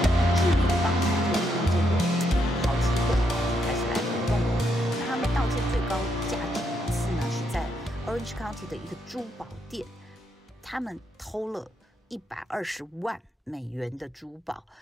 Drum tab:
RD |x-x-x-x-x-x-x-x-|x-x-x-x-x-x-x-x-|x-x-x-x-x-x-x-x-|x-x-x-x-x-x-x-x-|
SD |--------o-------|---o----o-------|--------o-------|--------o-------|
BD |o--o----------o-|o--o------------|o--o----------o-|o--o------------|

RD |x-x-x-x-x-x-x-x-|
SD |---o----o-------|
BD |o--o----------o-|